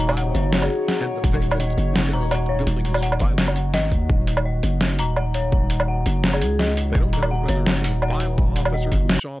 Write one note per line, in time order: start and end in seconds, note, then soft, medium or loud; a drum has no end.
0.00 0.34 D#1 loud
0.00 4.06 D#4 medium
0.00 4.06 F#4 medium
0.00 4.07 C#5 medium
0.00 1.60 D#5 medium
0.00 4.11 F5 medium
0.00 0.17 F#5 medium
0.00 0.16 A#5 loud
0.09 low woodblock medium
0.17 0.28 F#5 medium
0.17 closed hi-hat medium
0.34 0.69 F#1 loud
0.34 0.52 C#5 medium
0.34 closed hi-hat soft
0.53 snare loud
0.53 closed hi-hat medium
0.62 0.98 G#4 medium
0.62 low woodblock medium
0.88 0.99 F#5 medium
0.88 snare medium
0.88 closed hi-hat medium
1.24 1.76 D#1 loud
1.24 kick loud
1.24 closed hi-hat medium
1.42 closed hi-hat soft
1.51 low woodblock medium
1.60 1.70 D#5 medium
1.60 closed hi-hat medium
1.78 2.15 F#1 loud
1.78 closed hi-hat soft
1.96 snare loud
1.96 closed hi-hat medium
2.13 2.66 D#1 loud
2.13 2.30 A#5 loud
2.31 2.42 F#5 medium
2.31 closed hi-hat medium
2.31 low woodblock medium
2.49 2.66 C#5 medium
2.67 3.19 D#1 loud
2.67 closed hi-hat medium
2.85 closed hi-hat soft
2.94 low woodblock medium
3.03 3.13 F#5 medium
3.03 closed hi-hat medium
3.12 low woodblock medium
3.20 3.75 F#1 medium
3.20 kick medium
3.20 closed hi-hat soft
3.38 snare loud
3.38 closed hi-hat medium
3.48 low woodblock medium
3.56 closed hi-hat soft
3.74 3.93 G#1 loud
3.74 3.85 D#5 loud
3.74 snare medium
3.74 closed hi-hat medium
3.92 4.08 D#2 loud
3.92 kick medium
3.92 closed hi-hat soft
4.10 4.62 D#1 loud
4.10 9.20 D#4 medium
4.10 9.20 F#4 medium
4.10 kick loud
4.27 closed hi-hat medium
4.37 low woodblock medium
4.45 4.56 D#5 medium
4.63 5.00 F#1 loud
4.63 closed hi-hat medium
4.81 snare loud
4.99 5.51 D#1 loud
4.99 5.16 A#5 loud
4.99 closed hi-hat medium
5.16 5.28 F#5 medium
5.16 low woodblock medium
5.34 5.52 C#5 medium
5.34 closed hi-hat medium
5.52 6.05 D#1 loud
5.52 kick loud
5.70 closed hi-hat medium
5.80 low woodblock medium
5.88 5.99 F#5 medium
6.06 6.43 F#1 loud
6.06 closed hi-hat medium
6.24 snare loud
6.33 6.69 G#4 medium
6.33 low woodblock medium
6.42 6.94 C#2 medium
6.42 closed hi-hat medium
6.59 6.70 D#5 medium
6.59 snare medium
6.77 closed hi-hat medium
6.95 7.48 D#1 loud
6.95 kick loud
7.13 7.30 A#5 loud
7.13 closed hi-hat medium
7.23 low woodblock medium
7.31 7.42 F#5 medium
7.49 7.86 F#1 medium
7.49 7.66 C#5 medium
7.49 closed hi-hat medium
7.67 snare loud
7.84 8.37 D#1 loud
7.84 closed hi-hat medium
8.02 8.13 F#5 medium
8.02 low woodblock medium
8.20 closed hi-hat medium
8.38 8.91 D#1 loud
8.38 kick loud
8.56 closed hi-hat medium
8.65 low woodblock medium
8.74 8.85 D#5 medium
8.92 9.20 F#1 loud
8.92 kick medium
8.92 closed hi-hat medium
9.09 snare loud